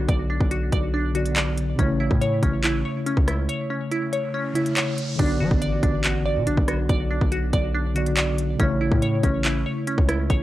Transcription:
Already playing: tine electric piano D3 B3 F#4 D5, synth pluck D4 F#4
0.09 808-style bass B1, synth pluck D5, kick, closed hi-hat
0.30 synth pluck D4
0.41 808-style bass B1, kick
0.51 synth pluck F#4, closed hi-hat
0.72 808-style bass B1, synth pluck D5, kick, closed hi-hat
0.94 synth pluck D4
1.13 tine electric piano D3 B3 F#4 D5, synth pluck F#4, closed hi-hat
1.26 closed hi-hat
1.36 synth pluck D5, clap, closed hi-hat
1.57 closed hi-hat
1.76 808-style bass A1, tine electric piano C#3 A3, synth pluck C#4, kick, closed hi-hat
1.80 tine electric piano E4 C#5
2.00 synth pluck E4
2.11 808-style bass A2, kick
2.21 synth pluck C#5, closed hi-hat
2.43 808-style bass A1, synth pluck C#4, kick, closed hi-hat
2.64 synth pluck E4, clap, closed hi-hat
2.85 synth pluck C#5
3.06 synth pluck C#4, closed hi-hat
3.17 808-style bass C#2, kick
3.28 synth pluck E4, cross-stick, closed hi-hat
3.49 synth pluck C#5, closed hi-hat, riser
3.70 synth pluck C#4
3.92 synth pluck E4, closed hi-hat
4.13 synth pluck C#5, closed hi-hat
4.34 synth pluck C#4
4.53 tine electric piano C#3 A3 E4 C#5, synth pluck E4, closed hi-hat
4.66 closed hi-hat
4.77 synth pluck C#5, clap, closed hi-hat
4.98 closed hi-hat
5.16 808-style bass B1, tine electric piano D3 B3, synth pluck D4, kick, closed hi-hat, crash, impact
5.20 tine electric piano F#4 D5
5.40 808-style bass F#3, synth pluck F#4
5.51 808-style bass A1, kick
5.62 synth pluck D5, closed hi-hat
5.83 808-style bass A1, synth pluck D4, kick, closed hi-hat
6.04 synth pluck F#4, clap, closed hi-hat
6.26 synth pluck D5
6.36 808-style bass B2
6.47 808-style bass A1, synth pluck D4, closed hi-hat
6.57 808-style bass B1, kick
6.68 synth pluck F#4, cross-stick, closed hi-hat
6.89 808-style bass B1, synth pluck D5, kick, closed hi-hat
7.11 synth pluck D4
7.21 808-style bass B1, kick
7.32 synth pluck F#4, closed hi-hat
7.53 808-style bass B1, synth pluck D5, kick, closed hi-hat
7.75 synth pluck D4
7.94 tine electric piano D3 B3 F#4 D5, synth pluck F#4, closed hi-hat
8.06 closed hi-hat
8.17 synth pluck D5, clap, closed hi-hat
8.38 closed hi-hat
8.56 808-style bass A1, tine electric piano C#3 A3, synth pluck C#4, kick, closed hi-hat
8.61 tine electric piano E4 C#5
8.81 synth pluck E4
8.92 808-style bass A2, kick
9.02 synth pluck C#5, closed hi-hat
9.23 808-style bass A1, synth pluck C#4, kick, closed hi-hat
9.45 synth pluck E4, clap, closed hi-hat
9.66 synth pluck C#5
9.87 synth pluck C#4, closed hi-hat
9.98 808-style bass C#2, kick
10.09 synth pluck E4, cross-stick, closed hi-hat
10.30 808-style bass A1, synth pluck C#5, kick, closed hi-hat

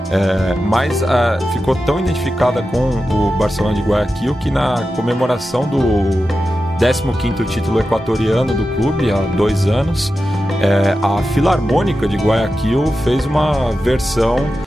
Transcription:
Already playing: upright bass F2, synth keys F3 C4 D4 A4, analog synth pad F3 D5 C6, nylon-string guitar E4, synth texture G5
0.05 shaker
0.23 shaker
0.37 upright bass F2, synth keys F3 C4 A4 E5, nylon-string guitar F4, analog synth pad E5 A5, kick, shaker
0.56 low conga
0.73 shaker
0.87 synth keys F3 C4 E4, nylon-string guitar G4, cross-stick, shaker
0.91 synth keys A4
1.06 shaker
1.40 nylon-string guitar A4, shaker
1.56 kick, low conga, shaker
1.72 nylon-string guitar F4, kick, shaker
2.05 upright bass F2, synth keys F3 C4 E5, shaker
2.09 synth keys A4
2.25 shaker
2.40 upright bass A2, nylon-string guitar E4, cross-stick, shaker
2.58 low conga
2.73 upright bass F1, shaker
2.92 shaker
3.06 synth keys F3 C4 E4 A4, kick, shaker
3.10 nylon-string guitar A4
3.41 shaker
3.57 synth keys F3 C4 E4, cross-stick, low conga, shaker
3.62 synth keys A4
3.75 shaker
4.08 upright bass A2, shaker
4.27 kick, shaker
4.43 kick, shaker
4.61 low conga
4.75 synth keys F3 C4 E5, nylon-string guitar E4, shaker
4.80 synth keys A4
4.95 shaker
5.11 nylon-string guitar F4, cross-stick, shaker
5.44 shaker
5.62 low conga, shaker
5.77 upright bass E2, synth keys E3 B3 D4 G4, analog synth pad G4 D6, nylon-string guitar G4, kick, shaker
6.12 shaker
6.27 synth keys E3 B3 D4, nylon-string guitar A4, cross-stick, low conga, shaker
6.32 synth keys G4
6.46 shaker
6.79 nylon-string guitar B4, shaker
6.96 kick, shaker
7.12 nylon-string guitar B4, kick, shaker
7.31 low conga
7.44 upright bass E2, synth keys E3 B3 D4, shaker
7.49 synth keys G4
7.66 shaker
7.79 upright bass A2, cross-stick, shaker
8.13 upright bass E1, shaker
8.32 low conga, shaker
8.46 synth keys E3 B3 D4 G4, nylon-string guitar G4, kick, shaker
8.82 shaker
8.96 synth keys E3 B3 D4, cross-stick
9.00 synth keys G4, shaker
9.09 nylon-string guitar F4
9.15 nylon-string guitar E4, shaker
9.33 low conga
9.48 upright bass G2, shaker
9.66 kick, shaker
9.82 kick, shaker
10.13 synth keys E3 B3 D4, shaker
10.17 nylon-string guitar D4, synth keys G4
10.34 low conga, shaker
10.49 nylon-string guitar E4, cross-stick, shaker
10.84 shaker
11.02 shaker
11.16 upright bass A1, synth keys C#3 A3 C#4 G4, nylon-string guitar F4, analog synth pad A4 G5 C#6, kick, shaker
11.36 low conga
11.52 shaker
11.67 synth keys C#3 A3 C#4, cross-stick, shaker
11.72 synth keys G4
11.86 shaker
12.18 nylon-string guitar E4, shaker
12.35 kick, low conga, shaker
12.51 kick, shaker
12.83 upright bass A1, synth keys E3 A3 C#4, shaker
12.88 synth keys G4
13.04 shaker
13.18 upright bass C#2, cross-stick, shaker
13.37 low conga
13.52 upright bass E1, shaker
13.71 shaker
13.84 synth keys E3 A3 C#4 G4, kick, shaker
14.20 shaker
14.35 synth keys E3 A3 C#4, cross-stick, low conga, shaker
14.40 synth keys G4
14.54 shaker

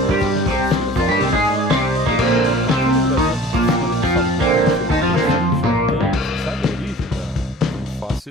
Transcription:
Already playing: harmonium D#3 A#3 D4 C5
0.09 picked electric bass G2, clean electric guitar G3 G4, kick
0.21 kick, open hi-hat
0.35 snare
0.46 picked electric bass C2, clean electric guitar C3 C4, kick, open hi-hat
0.71 snare, open hi-hat
0.94 picked electric bass F2, harmonium D#3 A#3 D4, clean electric guitar F3 F4, kick, open hi-hat
1.08 picked electric bass G2, clean electric guitar G3 G4
1.20 picked electric bass C2, clean electric guitar C3 C4, open hi-hat
1.32 picked electric bass G#2, clean electric guitar G#3 G#4, kick
1.45 harmonium D5, open hi-hat
1.70 picked electric bass C2, clean electric guitar C3 C4, snare, open hi-hat
1.95 harmonium D#5, open hi-hat
2.06 picked electric bass A#1, clean electric guitar A#2 A#3, kick
2.19 picked electric bass A#1, clean electric guitar A#2 A#3, harmonium D3 A#3 C4 F5, kick, crash
2.44 open hi-hat
2.68 picked electric bass C2, clean electric guitar C3 C4, harmonium G5, snare, open hi-hat
2.93 open hi-hat
3.17 picked electric bass D#2, clean electric guitar D#3 D#4, harmonium A5, kick, open hi-hat
3.29 picked electric bass A#1, clean electric guitar A#2
3.43 open hi-hat
3.53 picked electric bass A#1, clean electric guitar A#2 A#3, kick
3.68 harmonium G5, snare, open hi-hat
3.92 open hi-hat
4.02 picked electric bass F2, clean electric guitar F3 F4, kick
4.16 harmonium F5, kick, open hi-hat
4.39 picked electric bass A#1, clean electric guitar A#2 A#3, harmonium D3 A#3 C4 G5, kick, open hi-hat
4.66 snare, open hi-hat
4.89 picked electric bass D#2, clean electric guitar D#3 D#4, harmonium A5, kick, open hi-hat
5.01 picked electric bass F2, clean electric guitar F3 F4
5.13 picked electric bass A#1, clean electric guitar A#2 A#3, harmonium D3 A#3 C4 A#5, snare
5.26 picked electric bass F2, clean electric guitar F3 F4, snare
5.52 high tom
5.63 picked electric bass A#1, clean electric guitar A#2 A#3, mid tom
5.89 floor tom
6.00 picked electric bass G1, clean electric guitar G2 G3, floor tom
6.13 picked electric bass C2, kick, crash
6.38 open hi-hat
6.63 snare, open hi-hat
6.87 open hi-hat
6.99 kick, snare
7.11 picked electric bass C2, kick, open hi-hat
7.36 kick, open hi-hat
7.61 picked electric bass C2, snare, open hi-hat
7.86 open hi-hat
8.10 picked electric bass C2, kick, open hi-hat

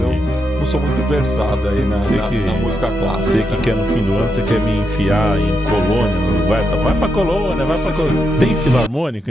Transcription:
Already playing: sub bass C2, analog synth pad G3 D#4 G4 C5, violin section C5 D#5
0.27 cello section C3, viola section G3 D#4
0.87 cello section C3, viola section G3 G4
1.17 cello section C3, viola section G3 G4
1.47 cello section C3, viola section G3 D#4
1.77 cello section C3, viola section G3 G4
2.06 sub bass E1, cello section E2, viola section G3 G4, analog synth pad E4 B4, violin section B4 E5
2.67 cello section E2, viola section G3 E4
3.27 cello section E2, viola section G3 G4
3.58 cello section E2, viola section G3 G4
3.87 cello section E2, viola section G3 E4
4.17 cello section E2, viola section G3 G4
4.48 sub bass G#1, cello section G#2, analog synth pad D#3 D#4 G#4, viola section G#3 D#4, violin section D#5, taiko
5.08 cello section G#2, viola section G#3 B3
5.38 taiko
5.68 cello section G#2, viola section G#3 D#4
5.98 cello section G#2, viola section G#3 D#4
6.28 cello section G#2, viola section G#3 B3
6.58 cello section G#2, viola section G#3 D#4
6.88 sub bass D#1, cello section D#2, viola section G3 D#4, analog synth pad G4 A#4, violin section A#4, taiko, reverse cymbal
7.48 cello section D#2, viola section G3 A#3
8.08 cello section D#2, viola section G3 D#4
8.38 cello section D#2, viola section G3 D#4, taiko mid
8.68 cello section D#2, viola section G3 A#3, taiko mid

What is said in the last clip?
uhum. eu não sou muito versado aí na, na, que, na, música clássica. Você que quer no fim do ano, você quer me enfiar em Colônia, no Uruguai? Tá, vai para Colônia, vai para Colônia. Tem filarmônica